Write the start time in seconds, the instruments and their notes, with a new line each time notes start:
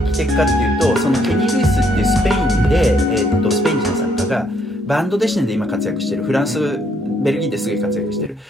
Already playing: upright bass C#2, ambient pad G#3 F#4 A#4 F#5, kalimba G#4
0.14 open hi-hat, shaker
0.28 kalimba C#4, soft synth lead G#5, shaker
0.47 kalimba F#4, open hi-hat, djembe tone, shaker
0.62 kalimba G#3
0.81 open hi-hat, djembe tone, djembe bass, shaker
0.96 kalimba A#3, cross-stick, shaker
1.14 kalimba A#3, open hi-hat, djembe slap, shaker
1.30 kalimba G#4, soft synth lead F#5, djembe tone
1.48 open hi-hat, shaker
1.63 upright bass F#1, kalimba G#3, kick, shaker
1.82 open hi-hat, djembe slap, shaker
1.97 djembe bass
2.16 kick, open hi-hat, djembe slap, djembe tone, shaker
2.31 cross-stick, shaker
2.50 kalimba G#3, open hi-hat, shaker
2.65 upright bass C#2, kalimba G#4, kick
2.83 open hi-hat, shaker
2.98 kalimba C#4, shaker
3.17 kalimba F#4, open hi-hat, shaker
3.32 kalimba G#3, djembe bass
3.51 kalimba G#4, open hi-hat, shaker
3.66 cross-stick, shaker
3.85 kalimba A#3, open hi-hat, djembe slap, shaker
4.00 kalimba A#3
4.18 kalimba G#4, open hi-hat, djembe tone, shaker
4.32 ambient pad G#3 D#4 F#4 B4, kalimba G#3, shaker
4.53 shaker
4.86 shaker
5.01 soft synth lead C#5, shaker
5.20 kalimba G#3, shaker
5.35 kalimba G#4
5.54 shaker
5.66 kalimba C#4, soft synth lead D#5, shaker
5.87 kalimba F#4, shaker
6.02 kalimba G#3
6.21 shaker
6.35 kalimba B3, shaker
6.54 kalimba B3, shaker
6.67 kalimba G#4, soft synth lead F5
6.89 shaker
7.02 kalimba G#3, soft synth lead F#5, shaker
7.23 shaker
7.36 soft synth lead B4
7.56 shaker
7.70 soft synth lead B4, shaker
7.89 kalimba G#3, shaker
8.04 kalimba G#4